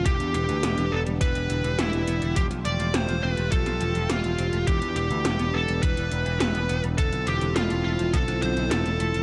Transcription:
Already playing: analog synth pad D3
0.06 clean electric guitar E3, analog synth pad B3 D4 G4, lead electric guitar G4, kick, closed hi-hat
0.20 picked electric bass E2, clean electric guitar E3, closed hi-hat
0.34 picked electric bass E1, clean electric guitar E3, lead electric guitar G4, closed hi-hat
0.49 picked electric bass D2, clean electric guitar E3, closed hi-hat
0.63 picked electric bass E1, clean electric guitar B3, snare, closed hi-hat
0.78 picked electric bass E1, clean electric guitar E3, closed hi-hat
0.92 picked electric bass E1, clean electric guitar B3, lead electric guitar A4
1.06 picked electric bass E1, clean electric guitar G3, closed hi-hat
1.21 clean electric guitar E3, lead electric guitar B4, kick, closed hi-hat
1.35 picked electric bass E1, clean electric guitar E3, closed hi-hat
1.50 picked electric bass E1, clean electric guitar E3, closed hi-hat
1.64 picked electric bass E1, clean electric guitar E3, closed hi-hat
1.78 picked electric bass E1, clean electric guitar B3, lead electric guitar E4, snare, closed hi-hat
1.93 picked electric bass E1, clean electric guitar E3, closed hi-hat
2.07 picked electric bass E1, clean electric guitar B3, closed hi-hat
2.22 picked electric bass E1, clean electric guitar G3, closed hi-hat
2.36 clean electric guitar F3, analog synth pad A3 F4, lead electric guitar G4, kick, closed hi-hat
2.51 picked electric bass B1, clean electric guitar F3, closed hi-hat
2.65 picked electric bass E1, clean electric guitar F3, lead electric guitar D5, closed hi-hat
2.80 picked electric bass E1, clean electric guitar F3, closed hi-hat
2.94 picked electric bass E1, clean electric guitar C4, lead electric guitar C5, snare, closed hi-hat
3.08 picked electric bass E1, clean electric guitar F3, closed hi-hat
3.23 picked electric bass E1, clean electric guitar C4, lead electric guitar B4
3.37 picked electric bass E1, clean electric guitar A3, closed hi-hat
3.52 clean electric guitar F3, lead electric guitar A4, kick, closed hi-hat
3.66 picked electric bass B1, clean electric guitar F3, snare, closed hi-hat
3.81 picked electric bass E1, clean electric guitar F3, closed hi-hat
3.95 picked electric bass E1, clean electric guitar F3, closed hi-hat
4.09 picked electric bass E1, clean electric guitar C4, lead electric guitar F4, snare, closed hi-hat
4.24 picked electric bass E1, clean electric guitar F3, closed hi-hat
4.38 picked electric bass E1, clean electric guitar C4, closed hi-hat
4.53 picked electric bass E1, clean electric guitar A3, closed hi-hat
4.67 picked electric bass E1, clean electric guitar E3, analog synth pad B3 D4 E4, lead electric guitar G4, kick, closed hi-hat
4.81 picked electric bass E2, clean electric guitar E3, closed hi-hat
4.96 picked electric bass E1, clean electric guitar E3, lead electric guitar G4, closed hi-hat
5.11 picked electric bass D2, clean electric guitar E3, closed hi-hat
5.25 picked electric bass E1, clean electric guitar B3, snare, closed hi-hat
5.39 picked electric bass E1, clean electric guitar B3, closed hi-hat
5.54 picked electric bass E1, clean electric guitar B3, lead electric guitar A4
5.68 picked electric bass E1, clean electric guitar G3, closed hi-hat
5.83 clean electric guitar E3, lead electric guitar B4, kick, closed hi-hat
5.97 picked electric bass E1, clean electric guitar E3, closed hi-hat
6.11 picked electric bass E1, clean electric guitar E3, closed hi-hat
6.26 picked electric bass E1, clean electric guitar E3, closed hi-hat
6.40 picked electric bass E1, clean electric guitar B3, lead electric guitar B4, snare, closed hi-hat
6.55 picked electric bass E1, clean electric guitar B3, closed hi-hat
6.69 picked electric bass E1, clean electric guitar B3, closed hi-hat
6.84 picked electric bass E1, clean electric guitar G3, closed hi-hat
6.98 clean electric guitar D3, analog synth pad C4 F4 A4, lead electric guitar A4, kick, closed hi-hat
7.13 picked electric bass B1, clean electric guitar D3, closed hi-hat
7.27 picked electric bass E1, clean electric guitar D3, lead electric guitar G4, closed hi-hat
7.41 picked electric bass E1, clean electric guitar D3, closed hi-hat
7.55 picked electric bass E1, clean electric guitar A3, lead electric guitar F4, snare, closed hi-hat
7.70 picked electric bass E1, clean electric guitar A3, closed hi-hat
7.84 picked electric bass E1, clean electric guitar A3, lead electric guitar F4
7.99 picked electric bass E1, clean electric guitar F3, closed hi-hat
8.13 picked electric bass B1, clean electric guitar D3, lead electric guitar A4, kick, closed hi-hat
8.28 picked electric bass B1, clean electric guitar D3, snare, closed hi-hat
8.42 picked electric bass B1, clean electric guitar D3, lead electric guitar C5, closed hi-hat
8.57 picked electric bass B1, clean electric guitar D3, closed hi-hat
8.71 picked electric bass E1, clean electric guitar A3, lead electric guitar A4, snare, closed hi-hat
8.86 picked electric bass E1, clean electric guitar A3, closed hi-hat
9.00 picked electric bass E1, clean electric guitar A3, closed hi-hat
9.14 picked electric bass E1, clean electric guitar F3, closed hi-hat

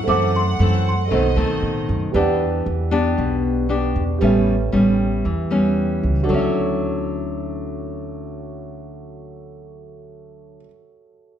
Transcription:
0.04 nylon-string guitar F#2 E3, upright bass F#2, grand piano A4 C5, violin section F#5
0.08 nylon-string guitar A3 C4, grand piano E5 F#5, celesta D6
0.36 celesta C6
0.59 upright bass F#2, nylon-string guitar E3 A3 C4
0.89 celesta C6
1.08 upright bass B1, nylon-string guitar B2 D#3 A3 C4, grand piano A4 C5 D#5, violin section D#5
1.14 grand piano F#5
1.36 upright bass B2, nylon-string guitar D#3 A3 C4
1.62 upright bass A2
1.89 upright bass F#2
2.12 upright bass E2, nylon-string guitar E3 B3 D4 G4, grand piano G4 B4 D5
2.18 grand piano F#5
2.66 upright bass E2
2.91 nylon-string guitar B3 D4 G4
3.18 upright bass B1, nylon-string guitar B2
3.69 nylon-string guitar B3 D4 G4
3.96 upright bass E2
4.18 upright bass A1, nylon-string guitar A2 G3 B3 C#4, grand piano G4 B4 C#5
4.24 grand piano E5
4.72 upright bass A1, nylon-string guitar G3 B3 C#4
5.25 upright bass E2, nylon-string guitar E3
5.51 nylon-string guitar G3 B3 C#4
6.03 upright bass C#2
6.23 nylon-string guitar D3, grand piano F#4
6.27 upright bass D2, nylon-string guitar F#3, grand piano A4
6.31 nylon-string guitar C#4, grand piano C#5 E5
6.38 nylon-string guitar E4

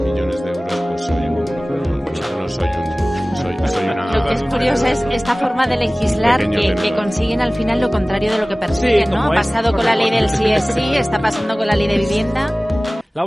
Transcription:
Already playing: analog synth bass C#2, fm electric piano F3 C4 C#4 D#4 G#4, steel-string acoustic guitar G#3 C#4, analog synth pad G#4 D#5 F5 G#5, soft synth lead C5
0.32 steel-string acoustic guitar C5, closed hi-hat
0.54 soft synth lead F5, closed hi-hat
0.70 fm electric piano F3 C4 C#4 D#4 G#4, clap, closed hi-hat
1.08 analog synth bass D#2, fm electric piano F3 C4 C#4 D#4 G#4, steel-string acoustic guitar F4, kick
1.47 steel-string acoustic guitar F4 C5 D#5, closed hi-hat
1.69 analog synth bass C#3
1.85 analog synth bass C#2, kick
2.07 analog synth bass D#2, cross-stick
2.23 steel-string acoustic guitar F4 C5 D#5, clap, closed hi-hat
2.45 analog synth bass C2
2.60 analog synth bass F1, steel-string acoustic guitar C#5, soft synth lead G#5, kick, closed hi-hat
2.73 closed hi-hat
2.83 analog synth bass D#1, steel-string acoustic guitar D#5, closed hi-hat
2.98 analog synth bass F#1, fm electric piano F#3 A#3 C#4 F4 G#4, steel-string acoustic guitar F#3, analog synth pad G#4 C#5 G#5 A#5, kick, closed hi-hat, crash
3.32 soft synth lead F5
3.37 steel-string acoustic guitar A#3, soft synth lead F#5, closed hi-hat
3.58 fm electric piano F#3 A#3 C#4 F4 G#4, kick
3.68 fm electric piano A#4
3.74 steel-string acoustic guitar A#3 F4 G#4, soft synth lead F5, clap, closed hi-hat
4.13 analog synth bass F1, kick
4.51 steel-string acoustic guitar A#3 G#4, soft synth lead F5, closed hi-hat
4.72 fm electric piano F3 F#3 A#3 C#4 G#4
5.26 soft synth lead F#5, clap, closed hi-hat
5.64 analog synth bass F1, steel-string acoustic guitar G#4, soft synth lead D#5, closed hi-hat
6.02 analog synth bass E1, steel-string acoustic guitar E3, fm electric piano F#3 B3 D#4 E4 G#4, analog synth pad D#5 D#6, kick, closed hi-hat
6.40 steel-string acoustic guitar G#3, closed hi-hat
6.62 fm electric piano F#3 B3 D#4 E4 G#4, kick
6.78 steel-string acoustic guitar G#3 D#4 F#4, clap, closed hi-hat
7.16 analog synth bass G#1, soft synth lead D#5, kick
7.54 steel-string acoustic guitar G#3 D#4 F#4, closed hi-hat
7.76 fm electric piano F#3 B3 D#4 E4 F#4
7.92 analog synth bass F#1, kick
8.30 clap, closed hi-hat
8.67 analog synth bass C#2, steel-string acoustic guitar C#3, fm electric piano F3 C4 C#4 D#4 G4, analog synth pad D#5 F5 C#6, soft synth lead F5, kick, closed hi-hat
8.78 fm electric piano G#4
9.06 steel-string acoustic guitar C#3, closed hi-hat
9.44 steel-string acoustic guitar F3, closed hi-hat
9.65 fm electric piano F3 C4 C#4 D#4 G4, kick
9.82 steel-string acoustic guitar F3 C4 D#4, soft synth lead G5, clap, closed hi-hat
10.20 analog synth bass C#2, kick
10.58 steel-string acoustic guitar F3 D#4, soft synth lead F5, closed hi-hat
10.79 fm electric piano F3 G#3 C#4 D#4 G4
11.34 soft synth lead C#5, clap, closed hi-hat
11.71 analog synth bass A1, fm electric piano E3 A3 B3 C#4 G#4, analog synth pad A3 C#5 G#5 B5, steel-string acoustic guitar A3, kick, closed hi-hat
12.09 analog synth bass A1, steel-string acoustic guitar A3, soft synth lead D#5, closed hi-hat
12.48 steel-string acoustic guitar C#4, closed hi-hat
12.69 fm electric piano E3 A3 B3 C#4 G#4, kick
12.85 steel-string acoustic guitar C#4 G#4 B4, soft synth lead E5, clap, closed hi-hat

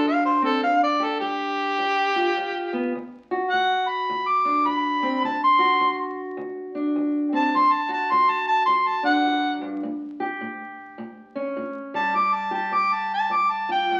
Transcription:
Already playing: steel-string acoustic guitar D3 D4 F#4
0.04 steel-string acoustic guitar D2, harmonica F5
0.25 harmonica C5
0.42 steel-string acoustic guitar C4, harmonica A4
0.63 steel-string acoustic guitar G2, harmonica F5
0.83 harmonica D5
1.00 steel-string acoustic guitar G4
1.04 harmonica A4
1.20 steel-string acoustic guitar G2, harmonica G4
1.78 steel-string acoustic guitar G2
2.16 steel-string acoustic guitar F4
2.37 steel-string acoustic guitar G2
2.73 steel-string acoustic guitar B3
2.95 steel-string acoustic guitar D2
3.31 steel-string acoustic guitar F#4
3.50 steel-string acoustic guitar D2, harmonica F#5
3.89 harmonica B5
4.09 steel-string acoustic guitar D2
4.28 harmonica D6
4.45 steel-string acoustic guitar D4
4.66 steel-string acoustic guitar D2, harmonica B5
5.03 steel-string acoustic guitar C4
5.23 steel-string acoustic guitar D2, harmonica A5
5.44 harmonica C6
5.59 steel-string acoustic guitar F#4
5.80 steel-string acoustic guitar D2
6.37 steel-string acoustic guitar D2
6.75 steel-string acoustic guitar D4
6.96 steel-string acoustic guitar D2
7.33 steel-string acoustic guitar C4, harmonica A5
7.54 steel-string acoustic guitar D2, harmonica C6
7.73 harmonica A5
7.89 steel-string acoustic guitar F#4
7.93 harmonica A5
8.11 steel-string acoustic guitar D2, harmonica C6
8.30 harmonica A5
8.48 harmonica A5
8.66 steel-string acoustic guitar D2, harmonica C6
8.88 harmonica A5
9.03 steel-string acoustic guitar D4, harmonica F#5
9.25 steel-string acoustic guitar F#2
9.61 steel-string acoustic guitar G2
9.83 steel-string acoustic guitar A2
10.20 steel-string acoustic guitar G4
10.41 steel-string acoustic guitar A2
10.98 steel-string acoustic guitar A2
11.35 steel-string acoustic guitar C#4
11.57 steel-string acoustic guitar A2
11.94 steel-string acoustic guitar G3, harmonica A5
12.14 steel-string acoustic guitar G2, harmonica D6
12.35 harmonica A5
12.51 steel-string acoustic guitar G4, harmonica A5
12.71 steel-string acoustic guitar G2, harmonica D6
12.93 harmonica A5
13.14 harmonica A5
13.30 steel-string acoustic guitar G2, harmonica D6
13.51 harmonica A5
13.69 steel-string acoustic guitar F4, harmonica G5
13.91 steel-string acoustic guitar G2

